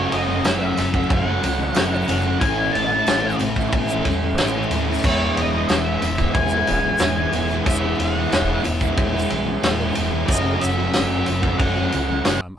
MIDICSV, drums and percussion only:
0, 0, Header, 1, 2, 480
1, 0, Start_track
1, 0, Key_signature, 4, "major"
1, 0, Tempo, 655738
1, 1766, Time_signature, 4, 2, 24, 8
1, 9083, End_track
2, 0, Start_track
2, 0, Title_t, "Drums"
2, 88, Note_on_c, 9, 51, 75
2, 91, Note_on_c, 9, 54, 27
2, 161, Note_off_c, 9, 51, 0
2, 164, Note_off_c, 9, 54, 0
2, 326, Note_on_c, 9, 54, 96
2, 328, Note_on_c, 9, 51, 93
2, 333, Note_on_c, 9, 38, 109
2, 399, Note_off_c, 9, 54, 0
2, 401, Note_off_c, 9, 51, 0
2, 406, Note_off_c, 9, 38, 0
2, 566, Note_on_c, 9, 54, 84
2, 572, Note_on_c, 9, 51, 71
2, 577, Note_on_c, 9, 38, 34
2, 639, Note_off_c, 9, 54, 0
2, 645, Note_off_c, 9, 51, 0
2, 651, Note_off_c, 9, 38, 0
2, 687, Note_on_c, 9, 36, 96
2, 760, Note_off_c, 9, 36, 0
2, 808, Note_on_c, 9, 36, 125
2, 814, Note_on_c, 9, 51, 96
2, 881, Note_off_c, 9, 36, 0
2, 887, Note_off_c, 9, 51, 0
2, 1049, Note_on_c, 9, 54, 80
2, 1051, Note_on_c, 9, 51, 72
2, 1122, Note_off_c, 9, 54, 0
2, 1124, Note_off_c, 9, 51, 0
2, 1278, Note_on_c, 9, 54, 96
2, 1288, Note_on_c, 9, 51, 99
2, 1293, Note_on_c, 9, 38, 110
2, 1351, Note_off_c, 9, 54, 0
2, 1361, Note_off_c, 9, 51, 0
2, 1366, Note_off_c, 9, 38, 0
2, 1520, Note_on_c, 9, 54, 81
2, 1530, Note_on_c, 9, 51, 80
2, 1594, Note_off_c, 9, 54, 0
2, 1603, Note_off_c, 9, 51, 0
2, 1766, Note_on_c, 9, 54, 75
2, 1767, Note_on_c, 9, 36, 127
2, 1769, Note_on_c, 9, 51, 109
2, 1839, Note_off_c, 9, 54, 0
2, 1840, Note_off_c, 9, 36, 0
2, 1842, Note_off_c, 9, 51, 0
2, 2014, Note_on_c, 9, 51, 77
2, 2087, Note_off_c, 9, 51, 0
2, 2245, Note_on_c, 9, 54, 96
2, 2249, Note_on_c, 9, 51, 103
2, 2255, Note_on_c, 9, 38, 125
2, 2318, Note_off_c, 9, 54, 0
2, 2323, Note_off_c, 9, 51, 0
2, 2328, Note_off_c, 9, 38, 0
2, 2484, Note_on_c, 9, 54, 83
2, 2491, Note_on_c, 9, 51, 72
2, 2557, Note_off_c, 9, 54, 0
2, 2564, Note_off_c, 9, 51, 0
2, 2608, Note_on_c, 9, 36, 86
2, 2681, Note_off_c, 9, 36, 0
2, 2727, Note_on_c, 9, 36, 110
2, 2728, Note_on_c, 9, 51, 108
2, 2800, Note_off_c, 9, 36, 0
2, 2801, Note_off_c, 9, 51, 0
2, 2964, Note_on_c, 9, 51, 81
2, 2967, Note_on_c, 9, 36, 77
2, 3037, Note_off_c, 9, 51, 0
2, 3040, Note_off_c, 9, 36, 0
2, 3205, Note_on_c, 9, 51, 104
2, 3205, Note_on_c, 9, 54, 89
2, 3211, Note_on_c, 9, 38, 111
2, 3278, Note_off_c, 9, 54, 0
2, 3279, Note_off_c, 9, 51, 0
2, 3284, Note_off_c, 9, 38, 0
2, 3446, Note_on_c, 9, 51, 83
2, 3455, Note_on_c, 9, 54, 68
2, 3519, Note_off_c, 9, 51, 0
2, 3528, Note_off_c, 9, 54, 0
2, 3689, Note_on_c, 9, 36, 121
2, 3690, Note_on_c, 9, 54, 64
2, 3691, Note_on_c, 9, 49, 113
2, 3763, Note_off_c, 9, 36, 0
2, 3763, Note_off_c, 9, 54, 0
2, 3764, Note_off_c, 9, 49, 0
2, 3932, Note_on_c, 9, 51, 77
2, 3933, Note_on_c, 9, 54, 26
2, 4005, Note_off_c, 9, 51, 0
2, 4006, Note_off_c, 9, 54, 0
2, 4163, Note_on_c, 9, 54, 87
2, 4167, Note_on_c, 9, 51, 98
2, 4173, Note_on_c, 9, 38, 111
2, 4237, Note_off_c, 9, 54, 0
2, 4241, Note_off_c, 9, 51, 0
2, 4246, Note_off_c, 9, 38, 0
2, 4406, Note_on_c, 9, 51, 70
2, 4409, Note_on_c, 9, 54, 81
2, 4479, Note_off_c, 9, 51, 0
2, 4482, Note_off_c, 9, 54, 0
2, 4526, Note_on_c, 9, 36, 91
2, 4599, Note_off_c, 9, 36, 0
2, 4644, Note_on_c, 9, 51, 94
2, 4646, Note_on_c, 9, 36, 109
2, 4717, Note_off_c, 9, 51, 0
2, 4719, Note_off_c, 9, 36, 0
2, 4883, Note_on_c, 9, 51, 67
2, 4892, Note_on_c, 9, 54, 76
2, 4957, Note_off_c, 9, 51, 0
2, 4965, Note_off_c, 9, 54, 0
2, 5120, Note_on_c, 9, 51, 97
2, 5125, Note_on_c, 9, 38, 107
2, 5126, Note_on_c, 9, 54, 95
2, 5193, Note_off_c, 9, 51, 0
2, 5198, Note_off_c, 9, 38, 0
2, 5199, Note_off_c, 9, 54, 0
2, 5362, Note_on_c, 9, 54, 75
2, 5367, Note_on_c, 9, 51, 80
2, 5435, Note_off_c, 9, 54, 0
2, 5440, Note_off_c, 9, 51, 0
2, 5608, Note_on_c, 9, 51, 103
2, 5609, Note_on_c, 9, 36, 115
2, 5610, Note_on_c, 9, 54, 65
2, 5681, Note_off_c, 9, 51, 0
2, 5682, Note_off_c, 9, 36, 0
2, 5683, Note_off_c, 9, 54, 0
2, 5849, Note_on_c, 9, 54, 26
2, 5853, Note_on_c, 9, 51, 77
2, 5922, Note_off_c, 9, 54, 0
2, 5926, Note_off_c, 9, 51, 0
2, 6092, Note_on_c, 9, 54, 88
2, 6093, Note_on_c, 9, 51, 100
2, 6098, Note_on_c, 9, 38, 108
2, 6165, Note_off_c, 9, 54, 0
2, 6166, Note_off_c, 9, 51, 0
2, 6171, Note_off_c, 9, 38, 0
2, 6327, Note_on_c, 9, 54, 83
2, 6332, Note_on_c, 9, 51, 66
2, 6400, Note_off_c, 9, 54, 0
2, 6405, Note_off_c, 9, 51, 0
2, 6449, Note_on_c, 9, 36, 92
2, 6522, Note_off_c, 9, 36, 0
2, 6570, Note_on_c, 9, 36, 115
2, 6570, Note_on_c, 9, 51, 100
2, 6643, Note_off_c, 9, 36, 0
2, 6644, Note_off_c, 9, 51, 0
2, 6809, Note_on_c, 9, 51, 74
2, 6883, Note_off_c, 9, 51, 0
2, 7051, Note_on_c, 9, 51, 108
2, 7052, Note_on_c, 9, 54, 93
2, 7057, Note_on_c, 9, 38, 118
2, 7125, Note_off_c, 9, 51, 0
2, 7125, Note_off_c, 9, 54, 0
2, 7130, Note_off_c, 9, 38, 0
2, 7285, Note_on_c, 9, 51, 82
2, 7285, Note_on_c, 9, 54, 76
2, 7358, Note_off_c, 9, 51, 0
2, 7358, Note_off_c, 9, 54, 0
2, 7525, Note_on_c, 9, 54, 71
2, 7529, Note_on_c, 9, 36, 118
2, 7529, Note_on_c, 9, 51, 118
2, 7598, Note_off_c, 9, 54, 0
2, 7602, Note_off_c, 9, 36, 0
2, 7602, Note_off_c, 9, 51, 0
2, 7767, Note_on_c, 9, 51, 77
2, 7771, Note_on_c, 9, 54, 25
2, 7841, Note_off_c, 9, 51, 0
2, 7844, Note_off_c, 9, 54, 0
2, 8003, Note_on_c, 9, 51, 94
2, 8008, Note_on_c, 9, 38, 105
2, 8009, Note_on_c, 9, 54, 85
2, 8076, Note_off_c, 9, 51, 0
2, 8081, Note_off_c, 9, 38, 0
2, 8082, Note_off_c, 9, 54, 0
2, 8243, Note_on_c, 9, 51, 78
2, 8253, Note_on_c, 9, 54, 78
2, 8316, Note_off_c, 9, 51, 0
2, 8326, Note_off_c, 9, 54, 0
2, 8367, Note_on_c, 9, 36, 93
2, 8440, Note_off_c, 9, 36, 0
2, 8488, Note_on_c, 9, 36, 119
2, 8488, Note_on_c, 9, 51, 101
2, 8561, Note_off_c, 9, 36, 0
2, 8561, Note_off_c, 9, 51, 0
2, 8727, Note_on_c, 9, 51, 63
2, 8730, Note_on_c, 9, 54, 72
2, 8800, Note_off_c, 9, 51, 0
2, 8804, Note_off_c, 9, 54, 0
2, 8964, Note_on_c, 9, 51, 95
2, 8969, Note_on_c, 9, 38, 110
2, 8970, Note_on_c, 9, 54, 99
2, 9037, Note_off_c, 9, 51, 0
2, 9042, Note_off_c, 9, 38, 0
2, 9043, Note_off_c, 9, 54, 0
2, 9083, End_track
0, 0, End_of_file